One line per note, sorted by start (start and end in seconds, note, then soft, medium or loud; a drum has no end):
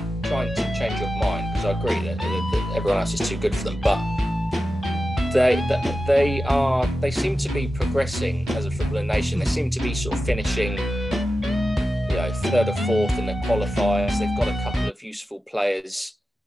0.00 0.18 A1 medium
0.00 0.21 A2 medium
0.00 0.21 E3 medium
0.23 0.51 A1 medium
0.23 0.54 A2 medium
0.23 0.54 E3 medium
0.23 0.58 C#5 medium
0.23 open hi-hat soft
0.56 0.84 A1 medium
0.56 0.87 A2 medium
0.56 0.87 F#3 medium
0.56 0.88 E5 medium
0.56 snare loud
0.56 open hi-hat medium
0.89 1.17 A1 medium
0.89 1.20 A2 medium
0.89 1.20 F#3 medium
0.89 1.84 G5 medium
0.89 open hi-hat soft
1.22 1.50 A1 medium
1.22 1.53 A2 medium
1.22 1.53 E3 medium
1.22 kick loud
1.22 open hi-hat medium
1.55 1.82 A1 medium
1.55 1.85 A2 medium
1.55 1.86 E3 medium
1.55 kick medium
1.55 open hi-hat soft
1.87 2.15 E2 medium
1.87 2.18 A2 medium
1.87 2.19 F#3 medium
1.87 1.97 A#5 medium
1.87 snare loud
1.87 open hi-hat medium
2.20 2.48 E2 medium
2.20 2.51 A2 medium
2.20 2.51 F#3 medium
2.20 3.83 B5 medium
2.20 open hi-hat soft
2.53 2.81 A1 medium
2.53 2.84 A2 medium
2.53 2.85 E3 medium
2.53 kick loud
2.53 open hi-hat medium
2.86 3.14 A1 medium
2.86 3.17 A2 medium
2.86 3.17 E3 medium
2.86 open hi-hat soft
3.18 3.47 A1 medium
3.18 3.50 A2 medium
3.18 3.50 F#3 medium
3.18 snare loud
3.18 open hi-hat medium
3.52 3.79 A1 medium
3.52 3.82 A2 medium
3.52 3.83 F#3 medium
3.52 kick medium
3.52 open hi-hat soft
3.83 4.13 A1 medium
3.83 4.15 A2 medium
3.83 4.15 E3 medium
3.83 4.79 A5 medium
3.83 kick loud
3.83 open hi-hat medium
4.18 4.46 A1 medium
4.18 4.48 A2 medium
4.18 4.49 E3 medium
4.18 kick medium
4.18 open hi-hat soft
4.51 4.79 E2 medium
4.51 4.82 A2 medium
4.51 4.82 F#3 medium
4.51 snare loud
4.51 open hi-hat medium
4.83 5.12 E2 medium
4.83 5.14 A2 medium
4.83 5.14 F#3 medium
4.83 5.18 G5 medium
4.83 open hi-hat soft
5.17 5.45 E1 medium
5.17 5.47 E2 medium
5.17 5.47 B2 medium
5.17 5.51 E5 medium
5.17 kick loud
5.17 open hi-hat medium
5.50 5.78 E1 medium
5.50 5.80 E2 medium
5.50 5.80 B2 medium
5.50 6.78 G#5 medium
5.50 open hi-hat soft
5.69 snare soft
5.83 6.11 E1 medium
5.83 6.13 E2 medium
5.83 6.13 C#3 medium
5.83 snare loud
5.83 open hi-hat medium
6.16 6.44 E1 medium
6.16 6.46 E2 medium
6.16 6.46 C#3 medium
6.16 open hi-hat soft
6.50 6.77 E1 medium
6.50 6.80 E2 medium
6.50 6.80 B2 medium
6.50 kick loud
6.50 open hi-hat medium
6.83 7.10 E1 medium
6.83 7.12 E2 medium
6.83 7.12 B2 medium
6.83 kick medium
6.83 open hi-hat soft
7.16 7.43 B1 medium
7.16 7.45 E2 medium
7.16 7.46 C#3 medium
7.16 snare loud
7.16 open hi-hat medium
7.49 7.76 B1 medium
7.49 7.78 E2 medium
7.49 7.78 C#3 medium
7.49 open hi-hat soft
7.81 8.09 E1 medium
7.81 8.11 E2 medium
7.81 8.11 B2 medium
7.81 kick medium
7.81 open hi-hat medium
8.14 8.42 E1 medium
8.14 8.44 E2 medium
8.14 8.44 B2 medium
8.14 open hi-hat soft
8.48 8.75 E1 medium
8.48 8.77 E2 medium
8.48 8.77 C#3 medium
8.48 snare loud
8.48 open hi-hat medium
8.80 9.08 E1 medium
8.80 9.10 E2 medium
8.80 9.11 C#3 medium
8.80 kick medium
8.80 open hi-hat soft
9.13 9.41 E1 medium
9.13 9.43 E2 medium
9.13 9.43 B2 medium
9.13 kick loud
9.13 open hi-hat medium
9.46 9.73 E1 medium
9.46 9.76 E2 medium
9.46 9.76 B2 medium
9.46 kick medium
9.46 open hi-hat medium
9.79 10.07 B1 medium
9.79 10.09 E2 medium
9.79 10.09 C#3 medium
9.79 snare medium
10.11 10.39 B1 medium
10.11 10.42 E2 medium
10.11 10.42 C#3 medium
10.11 mid tom medium
10.29 kick medium
10.45 10.72 B1 medium
10.45 10.75 B2 medium
10.45 10.75 F#3 medium
10.45 kick loud
10.45 open hi-hat medium
10.45 crash medium
10.77 11.05 B1 medium
10.77 11.08 B2 medium
10.77 11.08 F#3 medium
10.77 11.12 B4 medium
10.77 open hi-hat soft
11.10 11.38 B1 medium
11.10 11.41 B2 medium
11.10 11.41 G#3 medium
11.10 11.20 D5 medium
11.10 snare loud
11.10 open hi-hat medium
11.42 11.70 B1 medium
11.42 11.74 B2 medium
11.42 11.74 G#3 medium
11.42 12.44 D#5 medium
11.42 open hi-hat soft
11.76 12.04 B1 medium
11.76 12.07 B2 medium
11.76 12.07 F#3 medium
11.76 kick loud
11.76 open hi-hat medium
12.10 12.37 B1 medium
12.10 12.40 B2 medium
12.10 12.40 F#3 medium
12.10 kick medium
12.10 open hi-hat soft
12.28 snare soft
12.41 12.69 F#2 medium
12.41 12.73 B2 medium
12.41 12.73 G#3 medium
12.41 12.77 G5 loud
12.41 snare loud
12.41 open hi-hat medium
12.75 13.03 F#2 medium
12.75 13.06 B2 medium
12.75 13.06 G#3 medium
12.75 14.05 F#5 medium
12.75 open hi-hat soft
13.09 13.36 B1 medium
13.09 13.39 B2 medium
13.09 13.39 F#3 medium
13.09 kick loud
13.09 open hi-hat medium
13.40 13.68 B1 medium
13.40 13.72 B2 medium
13.40 open hi-hat soft
13.44 13.73 F#3 medium
13.60 snare soft
13.73 14.01 B1 medium
13.73 14.05 B2 medium
13.73 14.06 G#3 medium
13.73 open hi-hat medium
13.77 snare loud
14.08 14.35 B1 medium
14.08 14.38 B2 medium
14.08 14.38 G#3 medium
14.08 14.42 G5 loud
14.08 kick medium
14.08 open hi-hat soft
14.41 14.68 B1 medium
14.41 14.71 B2 medium
14.41 14.71 F#3 medium
14.41 14.72 F#5 medium
14.41 kick medium
14.41 open hi-hat medium
14.74 14.91 B1 medium
14.74 14.91 B2 medium
14.74 14.91 F#3 medium
14.74 14.91 D#5 medium
14.74 kick medium
14.74 open hi-hat medium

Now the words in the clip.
trying to change your mind because I agree that, that everyone else is too good for them, but they they are they seem to be progressing as a footballing nation. Mm. They hmm. seem to be sort of finishing, you know, third or fourth in the qualifiers. They've got a couple of useful players.